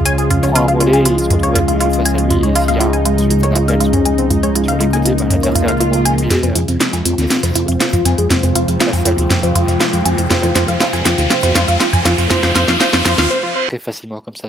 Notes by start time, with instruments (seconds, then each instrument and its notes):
Already playing: analog synth bass C#2, analog synth pad C#3 F3 G#3 F4, ambient pad C#4 G#4 D#5
0.05 analog synth lead C#4, synth arpeggio sound G#5, closed hi-hat
0.18 analog synth lead G#4, closed hi-hat
0.30 analog synth lead C#4, synth arpeggio sound F4, closed hi-hat, mid tom
0.43 analog synth lead C#4, synth arpeggio sound C#5, closed hi-hat
0.55 analog synth lead C#4, synth arpeggio sound F4, closed hi-hat
0.68 synth arpeggio sound F5, closed hi-hat
0.80 analog synth lead C#4, synth arpeggio sound F4, closed hi-hat
0.93 analog synth lead F4, synth arpeggio sound G#5, closed hi-hat
1.05 synth arpeggio sound F4, closed hi-hat
1.18 closed hi-hat
1.30 closed hi-hat, mid tom
1.43 synth arpeggio sound C#5, closed hi-hat
1.55 synth arpeggio sound F4, closed hi-hat, mid tom
1.68 synth arpeggio sound F5, closed hi-hat
1.80 synth arpeggio sound F4, closed hi-hat
1.93 closed hi-hat
2.05 synth arpeggio sound G#5, closed hi-hat
2.18 closed hi-hat
2.30 analog synth pad D#4, synth arpeggio sound F4, analog synth lead F4, closed hi-hat, mid tom
2.43 analog synth lead G#3, synth arpeggio sound C#5, closed hi-hat
2.55 synth arpeggio sound F4, analog synth lead F4, closed hi-hat
2.68 analog synth lead G#3, synth arpeggio sound F5, closed hi-hat
2.80 analog synth lead G#3, synth arpeggio sound F4, closed hi-hat
2.93 synth arpeggio sound G#5, closed hi-hat
3.05 analog synth lead G#3, synth arpeggio sound F4, closed hi-hat
3.18 analog synth lead G#3, closed hi-hat
3.30 analog synth lead G#3, closed hi-hat
3.43 synth arpeggio sound C#5, closed hi-hat
3.55 analog synth lead G#3, synth arpeggio sound F4, closed hi-hat
3.68 analog synth lead G#3, synth arpeggio sound F5, closed hi-hat
3.80 analog synth lead G#3, synth arpeggio sound F4, closed hi-hat
3.93 analog synth lead C#4, closed hi-hat, mid tom
4.05 analog synth lead G#3, synth arpeggio sound G#5, closed hi-hat
4.18 analog synth lead C4, closed hi-hat
4.30 analog synth lead G#3, synth arpeggio sound F4, closed hi-hat, mid tom
4.43 analog synth lead G#3, synth arpeggio sound C#5, closed hi-hat
4.55 analog synth lead G#3, synth arpeggio sound F4, closed hi-hat
4.68 synth arpeggio sound F5, closed hi-hat
4.80 analog synth lead G#3, synth arpeggio sound F4, closed hi-hat
4.93 analog synth lead A#3, synth arpeggio sound G#5, closed hi-hat
5.05 synth arpeggio sound F4, closed hi-hat
5.18 closed hi-hat
5.30 closed hi-hat, mid tom, swell
5.43 synth arpeggio sound C#5, closed hi-hat
5.55 synth arpeggio sound F4, closed hi-hat, mid tom
5.68 synth arpeggio sound F5, closed hi-hat
5.80 synth arpeggio sound F4, closed hi-hat
5.93 closed hi-hat
6.05 synth arpeggio sound G#5, closed hi-hat
6.18 closed hi-hat
6.30 analog synth pad C3 F3 G#3 F4, synth arpeggio sound F4, ambient pad F4, analog synth lead G#4, snare, closed hi-hat, mid tom, riser
6.43 analog synth bass F2, analog synth lead C4, synth arpeggio sound C5, ambient pad C5, closed hi-hat
6.55 analog synth bass F2, synth arpeggio sound F4, analog synth lead G#4, closed hi-hat
6.68 analog synth bass F2, analog synth lead C4, synth arpeggio sound F5, closed hi-hat
6.80 analog synth lead C4, synth arpeggio sound F4, snare, closed hi-hat
6.93 analog synth bass F2, synth arpeggio sound G#5, snare, closed hi-hat
7.05 analog synth bass F2, analog synth lead C4, synth arpeggio sound F4, closed hi-hat
7.18 analog synth bass D#2, analog synth lead C4, snare, closed hi-hat
7.30 analog synth lead C4, snare, closed hi-hat
7.43 analog synth bass F2, synth arpeggio sound C5, snare, closed hi-hat
7.55 analog synth bass F2, analog synth lead C4, synth arpeggio sound F4, closed hi-hat
7.68 analog synth bass F2, analog synth lead C4, synth arpeggio sound F5, closed hi-hat
7.80 analog synth lead C4, synth arpeggio sound F4, ambient pad G5, snare, closed hi-hat
7.93 analog synth bass F2, analog synth lead F4, closed hi-hat, mid tom
8.05 analog synth bass F2, analog synth lead C4, synth arpeggio sound G#5, snare, closed hi-hat
8.18 analog synth bass F2, analog synth lead G#4, closed hi-hat
8.30 analog synth lead C4, synth arpeggio sound F4, snare, closed hi-hat, mid tom
8.43 analog synth bass F2, analog synth lead C4, synth arpeggio sound C5, closed hi-hat
8.55 analog synth bass F2, analog synth lead C4, synth arpeggio sound F4, closed hi-hat
8.68 analog synth bass F2, synth arpeggio sound F5, closed hi-hat
8.80 analog synth lead C4, synth arpeggio sound F4, snare, closed hi-hat
8.93 analog synth bass F2, analog synth lead F4, synth arpeggio sound G#5, snare, closed hi-hat
9.05 analog synth bass F2, synth arpeggio sound F4, closed hi-hat
9.18 analog synth bass D#2, closed hi-hat
9.30 snare, closed hi-hat, mid tom
9.43 analog synth bass F2, synth arpeggio sound C5, closed hi-hat
9.55 analog synth bass F2, synth arpeggio sound F4, closed hi-hat, mid tom
9.68 analog synth bass F2, synth arpeggio sound F5, snare, closed hi-hat
9.80 synth arpeggio sound F4, snare, closed hi-hat
9.93 analog synth bass F2, closed hi-hat
10.05 analog synth bass F2, synth arpeggio sound G#5, closed hi-hat
10.18 analog synth bass F2, closed hi-hat
10.30 synth arpeggio sound F4, analog synth lead C5, snare, closed hi-hat, mid tom
10.43 analog synth bass F2, analog synth lead F4, synth arpeggio sound C5, closed hi-hat
10.55 analog synth bass F2, synth arpeggio sound F4, analog synth lead C5, snare, closed hi-hat
10.68 analog synth bass F2, analog synth lead F4, synth arpeggio sound F5, closed hi-hat
10.80 synth arpeggio sound F4, analog synth lead F4, snare, closed hi-hat
10.93 analog synth bass F2, synth arpeggio sound G#5, snare, closed hi-hat
11.05 analog synth bass F2, analog synth lead F4, synth arpeggio sound F4, snare, closed hi-hat
11.18 analog synth bass D#2, analog synth lead F4, snare, closed hi-hat
11.30 synth arpeggio sound F4, analog synth lead C5, snare, closed hi-hat
11.43 analog synth bass F2, analog synth lead F4, synth arpeggio sound C5, snare, closed hi-hat
11.55 analog synth bass F2, synth arpeggio sound F4, analog synth lead C5, snare, closed hi-hat
11.68 analog synth bass F2, analog synth lead F4, synth arpeggio sound F5, closed hi-hat
11.80 analog synth lead F4, synth arpeggio sound F4, snare, closed hi-hat
11.93 analog synth bass F2, synth arpeggio sound G#5, closed hi-hat, mid tom
12.05 analog synth bass F2, synth arpeggio sound F4, analog synth lead F4, snare, closed hi-hat
12.18 analog synth bass F2, analog synth lead F4, closed hi-hat
12.30 synth arpeggio sound F4, analog synth lead C5, snare, closed hi-hat, mid tom
12.43 analog synth bass F2, analog synth lead F4, synth arpeggio sound C5, snare, closed hi-hat
12.55 analog synth bass F2, synth arpeggio sound F4, analog synth lead C5, snare, closed hi-hat
12.68 analog synth bass F2, analog synth lead F4, synth arpeggio sound F5, snare, closed hi-hat
12.80 synth arpeggio sound F4, analog synth lead C5, snare, closed hi-hat
12.93 analog synth bass F2, analog synth lead F4, synth arpeggio sound C5, snare, closed hi-hat
13.05 analog synth bass F2, synth arpeggio sound F4, analog synth lead C5, snare, closed hi-hat
13.18 analog synth bass D#2, analog synth lead F4, synth arpeggio sound F5, snare, closed hi-hat
13.30 analog synth lead C5, reverse cymbal
13.43 analog synth lead F4
13.55 analog synth lead C5